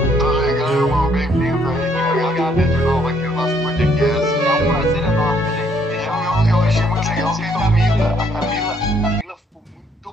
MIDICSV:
0, 0, Header, 1, 7, 480
1, 0, Start_track
1, 0, Key_signature, 4, "major"
1, 0, Tempo, 424929
1, 29, Time_signature, 3, 2, 24, 8
1, 1950, Tempo, 412655
1, 4349, Key_signature, 3, "major"
1, 5310, Tempo, 426439
1, 7710, Tempo, 414079
1, 10564, End_track
2, 0, Start_track
2, 0, Title_t, "Violin section"
2, 0, Program_c, 0, 48
2, 511, Note_on_c, 0, 76, 39
2, 867, Note_off_c, 0, 76, 0
2, 991, Note_on_c, 0, 75, 39
2, 1349, Note_off_c, 0, 75, 0
2, 1954, Note_on_c, 0, 76, 48
2, 2312, Note_off_c, 0, 76, 0
2, 2431, Note_on_c, 0, 76, 44
2, 2789, Note_off_c, 0, 76, 0
2, 3382, Note_on_c, 0, 75, 45
2, 3745, Note_off_c, 0, 75, 0
2, 3886, Note_on_c, 0, 75, 51
2, 4235, Note_off_c, 0, 75, 0
2, 4831, Note_on_c, 0, 74, 46
2, 5188, Note_off_c, 0, 74, 0
2, 5310, Note_on_c, 0, 74, 50
2, 5664, Note_off_c, 0, 74, 0
2, 6281, Note_on_c, 0, 73, 44
2, 6371, Note_off_c, 0, 73, 0
2, 6517, Note_on_c, 0, 74, 42
2, 6751, Note_off_c, 0, 74, 0
2, 6763, Note_on_c, 0, 76, 42
2, 6853, Note_off_c, 0, 76, 0
2, 6997, Note_on_c, 0, 80, 41
2, 7230, Note_off_c, 0, 80, 0
2, 7230, Note_on_c, 0, 76, 51
2, 7320, Note_off_c, 0, 76, 0
2, 7465, Note_on_c, 0, 73, 48
2, 7584, Note_on_c, 0, 74, 44
2, 7585, Note_off_c, 0, 73, 0
2, 7633, Note_off_c, 0, 74, 0
2, 7707, Note_on_c, 0, 76, 53
2, 7800, Note_off_c, 0, 76, 0
2, 7960, Note_on_c, 0, 78, 51
2, 8007, Note_off_c, 0, 78, 0
2, 8064, Note_on_c, 0, 80, 50
2, 8114, Note_off_c, 0, 80, 0
2, 8193, Note_on_c, 0, 81, 54
2, 8242, Note_off_c, 0, 81, 0
2, 8311, Note_on_c, 0, 80, 44
2, 8404, Note_off_c, 0, 80, 0
2, 8555, Note_on_c, 0, 78, 44
2, 8667, Note_on_c, 0, 80, 56
2, 8674, Note_off_c, 0, 78, 0
2, 8760, Note_off_c, 0, 80, 0
2, 8912, Note_on_c, 0, 78, 53
2, 9031, Note_on_c, 0, 76, 48
2, 9032, Note_off_c, 0, 78, 0
2, 9081, Note_off_c, 0, 76, 0
2, 9134, Note_on_c, 0, 74, 52
2, 9227, Note_off_c, 0, 74, 0
2, 9382, Note_on_c, 0, 76, 56
2, 9475, Note_off_c, 0, 76, 0
2, 9636, Note_on_c, 0, 78, 57
2, 9667, Note_off_c, 0, 78, 0
2, 9709, Note_on_c, 0, 80, 48
2, 9792, Note_off_c, 0, 80, 0
2, 9806, Note_on_c, 0, 78, 59
2, 10109, Note_on_c, 0, 80, 59
2, 10116, Note_off_c, 0, 78, 0
2, 10202, Note_off_c, 0, 80, 0
2, 10360, Note_on_c, 0, 76, 57
2, 10472, Note_off_c, 0, 76, 0
2, 10482, Note_on_c, 0, 77, 47
2, 10564, Note_off_c, 0, 77, 0
2, 10564, End_track
3, 0, Start_track
3, 0, Title_t, "Violin section"
3, 0, Program_c, 1, 48
3, 25, Note_on_c, 1, 71, 43
3, 1228, Note_off_c, 1, 71, 0
3, 1960, Note_on_c, 1, 73, 51
3, 2404, Note_off_c, 1, 73, 0
3, 2448, Note_on_c, 1, 71, 39
3, 2920, Note_off_c, 1, 71, 0
3, 2924, Note_on_c, 1, 73, 45
3, 3388, Note_off_c, 1, 73, 0
3, 3403, Note_on_c, 1, 71, 48
3, 3870, Note_off_c, 1, 71, 0
3, 3870, Note_on_c, 1, 75, 49
3, 4338, Note_off_c, 1, 75, 0
3, 4374, Note_on_c, 1, 74, 61
3, 5304, Note_off_c, 1, 74, 0
3, 5315, Note_on_c, 1, 71, 49
3, 5790, Note_off_c, 1, 71, 0
3, 5794, Note_on_c, 1, 73, 41
3, 6973, Note_off_c, 1, 73, 0
3, 7710, Note_on_c, 1, 73, 33
3, 7713, Note_on_c, 1, 64, 35
3, 7803, Note_off_c, 1, 73, 0
3, 7806, Note_off_c, 1, 64, 0
3, 8197, Note_on_c, 1, 73, 35
3, 8198, Note_on_c, 1, 64, 34
3, 8290, Note_off_c, 1, 73, 0
3, 8291, Note_off_c, 1, 64, 0
3, 9157, Note_on_c, 1, 74, 37
3, 9163, Note_on_c, 1, 62, 33
3, 9250, Note_off_c, 1, 74, 0
3, 9256, Note_off_c, 1, 62, 0
3, 9642, Note_on_c, 1, 74, 34
3, 9643, Note_on_c, 1, 62, 34
3, 9735, Note_off_c, 1, 74, 0
3, 9736, Note_off_c, 1, 62, 0
3, 10564, End_track
4, 0, Start_track
4, 0, Title_t, "Viola section"
4, 0, Program_c, 2, 48
4, 47, Note_on_c, 2, 68, 57
4, 1215, Note_off_c, 2, 68, 0
4, 1482, Note_on_c, 2, 64, 61
4, 1700, Note_off_c, 2, 64, 0
4, 1724, Note_on_c, 2, 66, 54
4, 1956, Note_off_c, 2, 66, 0
4, 1957, Note_on_c, 2, 68, 57
4, 2050, Note_off_c, 2, 68, 0
4, 2197, Note_on_c, 2, 71, 58
4, 2430, Note_off_c, 2, 71, 0
4, 2443, Note_on_c, 2, 66, 66
4, 2678, Note_off_c, 2, 66, 0
4, 2679, Note_on_c, 2, 64, 51
4, 2916, Note_off_c, 2, 64, 0
4, 2921, Note_on_c, 2, 66, 54
4, 2967, Note_off_c, 2, 66, 0
4, 3047, Note_on_c, 2, 68, 55
4, 3392, Note_off_c, 2, 68, 0
4, 3403, Note_on_c, 2, 66, 57
4, 4336, Note_off_c, 2, 66, 0
4, 4350, Note_on_c, 2, 66, 67
4, 4443, Note_off_c, 2, 66, 0
4, 4592, Note_on_c, 2, 68, 61
4, 4685, Note_off_c, 2, 68, 0
4, 4838, Note_on_c, 2, 69, 68
4, 5066, Note_on_c, 2, 73, 64
4, 5069, Note_off_c, 2, 69, 0
4, 5304, Note_off_c, 2, 73, 0
4, 5315, Note_on_c, 2, 68, 66
4, 5545, Note_off_c, 2, 68, 0
4, 5547, Note_on_c, 2, 71, 56
4, 5637, Note_off_c, 2, 71, 0
4, 5790, Note_on_c, 2, 69, 55
4, 6736, Note_off_c, 2, 69, 0
4, 7709, Note_on_c, 2, 57, 32
4, 7709, Note_on_c, 2, 61, 31
4, 7802, Note_off_c, 2, 57, 0
4, 7802, Note_off_c, 2, 61, 0
4, 8190, Note_on_c, 2, 61, 38
4, 8191, Note_on_c, 2, 57, 36
4, 8283, Note_off_c, 2, 61, 0
4, 8284, Note_off_c, 2, 57, 0
4, 9153, Note_on_c, 2, 54, 35
4, 9155, Note_on_c, 2, 59, 37
4, 9246, Note_off_c, 2, 54, 0
4, 9247, Note_off_c, 2, 59, 0
4, 9631, Note_on_c, 2, 59, 40
4, 9633, Note_on_c, 2, 54, 42
4, 9724, Note_off_c, 2, 59, 0
4, 9725, Note_off_c, 2, 54, 0
4, 10564, End_track
5, 0, Start_track
5, 0, Title_t, "Harp"
5, 0, Program_c, 3, 46
5, 32, Note_on_c, 3, 47, 43
5, 269, Note_on_c, 3, 59, 32
5, 514, Note_on_c, 3, 64, 33
5, 755, Note_on_c, 3, 71, 29
5, 975, Note_off_c, 3, 47, 0
5, 989, Note_on_c, 3, 47, 36
5, 1011, Note_off_c, 3, 64, 0
5, 1225, Note_off_c, 3, 71, 0
5, 1230, Note_on_c, 3, 63, 27
5, 1242, Note_on_c, 3, 71, 29
5, 1477, Note_on_c, 3, 52, 44
5, 1490, Note_off_c, 3, 47, 0
5, 1492, Note_off_c, 3, 63, 0
5, 1723, Note_on_c, 3, 64, 34
5, 1958, Note_on_c, 3, 68, 37
5, 2187, Note_off_c, 3, 71, 0
5, 2425, Note_off_c, 3, 64, 0
5, 2439, Note_on_c, 3, 64, 36
5, 2664, Note_off_c, 3, 59, 0
5, 2678, Note_on_c, 3, 59, 32
5, 2898, Note_off_c, 3, 52, 0
5, 2912, Note_on_c, 3, 52, 45
5, 2935, Note_off_c, 3, 64, 0
5, 2936, Note_off_c, 3, 68, 0
5, 3154, Note_on_c, 3, 63, 35
5, 3394, Note_on_c, 3, 66, 34
5, 3632, Note_on_c, 3, 71, 42
5, 3863, Note_off_c, 3, 63, 0
5, 3877, Note_on_c, 3, 63, 38
5, 4102, Note_off_c, 3, 59, 0
5, 4116, Note_on_c, 3, 59, 37
5, 4348, Note_on_c, 3, 50, 52
5, 4368, Note_off_c, 3, 52, 0
5, 4368, Note_off_c, 3, 71, 0
5, 4370, Note_off_c, 3, 59, 0
5, 4370, Note_off_c, 3, 63, 0
5, 4585, Note_on_c, 3, 61, 39
5, 4823, Note_on_c, 3, 62, 45
5, 5054, Note_off_c, 3, 66, 0
5, 5068, Note_on_c, 3, 66, 43
5, 5302, Note_on_c, 3, 52, 42
5, 5328, Note_off_c, 3, 61, 0
5, 5329, Note_off_c, 3, 50, 0
5, 5329, Note_off_c, 3, 66, 0
5, 5529, Note_off_c, 3, 62, 0
5, 5543, Note_on_c, 3, 62, 29
5, 5550, Note_on_c, 3, 64, 31
5, 5787, Note_on_c, 3, 45, 43
5, 5803, Note_off_c, 3, 52, 0
5, 5805, Note_off_c, 3, 62, 0
5, 6025, Note_on_c, 3, 57, 32
5, 6269, Note_on_c, 3, 61, 32
5, 6496, Note_off_c, 3, 64, 0
5, 6510, Note_on_c, 3, 64, 30
5, 6739, Note_off_c, 3, 57, 0
5, 6753, Note_on_c, 3, 57, 29
5, 6993, Note_on_c, 3, 52, 26
5, 7214, Note_off_c, 3, 45, 0
5, 7228, Note_on_c, 3, 45, 39
5, 7251, Note_off_c, 3, 52, 0
5, 7466, Note_on_c, 3, 52, 32
5, 7694, Note_off_c, 3, 57, 0
5, 7708, Note_on_c, 3, 57, 33
5, 7940, Note_off_c, 3, 61, 0
5, 7954, Note_on_c, 3, 61, 31
5, 8180, Note_off_c, 3, 64, 0
5, 8194, Note_on_c, 3, 64, 33
5, 8427, Note_off_c, 3, 61, 0
5, 8441, Note_on_c, 3, 61, 32
5, 8662, Note_off_c, 3, 45, 0
5, 8676, Note_on_c, 3, 45, 37
5, 8694, Note_off_c, 3, 52, 0
5, 8696, Note_off_c, 3, 64, 0
5, 8699, Note_off_c, 3, 61, 0
5, 8906, Note_off_c, 3, 57, 0
5, 8920, Note_on_c, 3, 57, 33
5, 9158, Note_on_c, 3, 62, 31
5, 9397, Note_on_c, 3, 66, 34
5, 9637, Note_on_c, 3, 71, 37
5, 9870, Note_off_c, 3, 66, 0
5, 9884, Note_on_c, 3, 66, 34
5, 10109, Note_on_c, 3, 44, 43
5, 10129, Note_off_c, 3, 45, 0
5, 10131, Note_off_c, 3, 57, 0
5, 10135, Note_off_c, 3, 66, 0
5, 10354, Note_on_c, 3, 56, 34
5, 10564, Note_off_c, 3, 44, 0
5, 10564, Note_off_c, 3, 56, 0
5, 10564, Note_off_c, 3, 62, 0
5, 10564, Note_off_c, 3, 71, 0
5, 10564, End_track
6, 0, Start_track
6, 0, Title_t, "Cello section"
6, 0, Program_c, 4, 48
6, 43, Note_on_c, 4, 47, 54
6, 415, Note_off_c, 4, 47, 0
6, 524, Note_on_c, 4, 47, 41
6, 614, Note_off_c, 4, 47, 0
6, 752, Note_on_c, 4, 49, 42
6, 985, Note_off_c, 4, 49, 0
6, 993, Note_on_c, 4, 51, 44
6, 1227, Note_on_c, 4, 54, 40
6, 1232, Note_off_c, 4, 51, 0
6, 1317, Note_off_c, 4, 54, 0
6, 1467, Note_on_c, 4, 40, 55
6, 1847, Note_off_c, 4, 40, 0
6, 2929, Note_on_c, 4, 40, 54
6, 3300, Note_off_c, 4, 40, 0
6, 4358, Note_on_c, 4, 38, 64
6, 4732, Note_off_c, 4, 38, 0
6, 5319, Note_on_c, 4, 40, 54
6, 5691, Note_off_c, 4, 40, 0
6, 5797, Note_on_c, 4, 45, 54
6, 6174, Note_off_c, 4, 45, 0
6, 7250, Note_on_c, 4, 45, 44
6, 7639, Note_off_c, 4, 45, 0
6, 8670, Note_on_c, 4, 45, 46
6, 9074, Note_off_c, 4, 45, 0
6, 10111, Note_on_c, 4, 44, 51
6, 10509, Note_off_c, 4, 44, 0
6, 10564, End_track
7, 0, Start_track
7, 0, Title_t, "Double bass section"
7, 0, Program_c, 5, 48
7, 26, Note_on_c, 5, 35, 43
7, 406, Note_off_c, 5, 35, 0
7, 996, Note_on_c, 5, 35, 41
7, 1374, Note_off_c, 5, 35, 0
7, 1477, Note_on_c, 5, 28, 47
7, 1853, Note_off_c, 5, 28, 0
7, 2921, Note_on_c, 5, 28, 54
7, 3296, Note_off_c, 5, 28, 0
7, 4347, Note_on_c, 5, 38, 54
7, 4726, Note_off_c, 5, 38, 0
7, 5299, Note_on_c, 5, 28, 47
7, 5681, Note_off_c, 5, 28, 0
7, 5785, Note_on_c, 5, 33, 47
7, 6168, Note_off_c, 5, 33, 0
7, 7228, Note_on_c, 5, 33, 41
7, 7627, Note_off_c, 5, 33, 0
7, 8669, Note_on_c, 5, 33, 38
7, 9073, Note_off_c, 5, 33, 0
7, 10121, Note_on_c, 5, 32, 48
7, 10514, Note_off_c, 5, 32, 0
7, 10564, End_track
0, 0, End_of_file